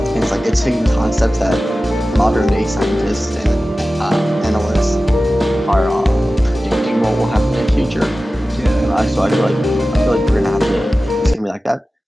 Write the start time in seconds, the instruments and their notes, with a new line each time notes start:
Already playing: analog synth bass A1, analog synth pad C3 A#3 D#4 D5, reed electric piano C4 D#4 A#4 D5, clean electric guitar G4
0.05 closed hi-hat
0.19 clean electric guitar F4, snare, closed hi-hat
0.53 kick, closed hi-hat
0.62 clean electric guitar D#4
0.71 closed hi-hat
0.83 analog synth bass A#1, reed electric piano A#3 D4 A4 C5, clean electric guitar D4, analog synth pad A4, kick, closed hi-hat
1.03 clean electric guitar F4, closed hi-hat
1.17 analog synth bass A#1, kick, closed hi-hat
1.26 clean electric guitar F4
1.34 closed hi-hat
1.47 reed electric piano A#3 D4 A4, clean electric guitar D4
1.51 reed electric piano C5, snare, closed hi-hat
1.66 clean electric guitar F4, closed hi-hat
1.83 analog synth bass A#1, closed hi-hat
1.91 clean electric guitar A4
2.00 closed hi-hat
2.13 analog synth bass C2, reed electric piano A#3 D4 A4 C5, clean electric guitar F4, kick, closed hi-hat
2.33 clean electric guitar G4, closed hi-hat
2.48 analog synth bass A1, kick, closed hi-hat
2.56 clean electric guitar A4
2.64 closed hi-hat
2.78 clean electric guitar G4, snare, closed hi-hat
2.97 clean electric guitar F4, closed hi-hat
3.13 analog synth bass D2, closed hi-hat
3.31 closed hi-hat
3.44 analog synth bass D#2, analog synth pad D#3 F4 G4, reed electric piano G3 D#4 F4 D5, kick, closed hi-hat
3.78 analog synth bass D#2, closed hi-hat
3.95 closed hi-hat
4.10 analog synth bass D#3, reed electric piano G3 D#4 F4 D5, snare, closed hi-hat
4.26 closed hi-hat
4.43 analog synth bass D#2, closed hi-hat
4.60 closed hi-hat
4.75 analog synth bass A#1, reed electric piano G3 D#4 F4 D5, kick, closed hi-hat
5.08 analog synth bass C2, clean electric guitar A#4, kick, closed hi-hat
5.24 closed hi-hat
5.40 snare, closed hi-hat
5.73 clean electric guitar G4, kick, open hi-hat
5.90 closed hi-hat
6.05 analog synth bass A#1, reed electric piano A#3 D4 A4 C5, analog synth pad A#3 A4, kick, closed hi-hat
6.22 closed hi-hat
6.37 analog synth bass A#1, clean electric guitar F4, kick, closed hi-hat
6.55 clean electric guitar G4, closed hi-hat
6.70 reed electric piano A#3 D4 A4 C5, snare, closed hi-hat
6.86 clean electric guitar A4
7.04 analog synth bass A#1, closed hi-hat
7.20 closed hi-hat
7.34 analog synth bass C2, reed electric piano A#3 D4 A4 C5, kick, closed hi-hat
7.52 snare, closed hi-hat
7.68 analog synth bass A1, kick, closed hi-hat
7.84 closed hi-hat
8.01 snare, closed hi-hat
8.17 closed hi-hat
8.33 analog synth bass A#1, open hi-hat
8.50 closed hi-hat
8.64 analog synth bass C2, analog synth pad C3 D#3, reed electric piano A#3 D4 D#4 C5, kick, closed hi-hat
8.97 analog synth bass C2, closed hi-hat
9.15 closed hi-hat
9.29 analog synth bass C3, reed electric piano A#3 D4 D#4 C5, clean electric guitar A#4, snare, clap, closed hi-hat
9.47 closed hi-hat
9.63 analog synth bass C2, clean electric guitar G4, closed hi-hat
9.79 clean electric guitar C5, closed hi-hat
9.94 analog synth bass G1, reed electric piano A#3 D4 D#4 C5, clean electric guitar D#5, kick, closed hi-hat
10.12 clean electric guitar A#4
10.27 analog synth bass A1, clean electric guitar G4, kick, clap, closed hi-hat
10.44 closed hi-hat
10.61 clean electric guitar A#4, snare, clap, closed hi-hat
10.76 clean electric guitar C5
10.93 kick, open hi-hat
11.08 clean electric guitar A#4, closed hi-hat
11.24 analog synth bass A#1, reed electric piano A#3 D4 A4 B4, analog synth pad A4, kick, closed hi-hat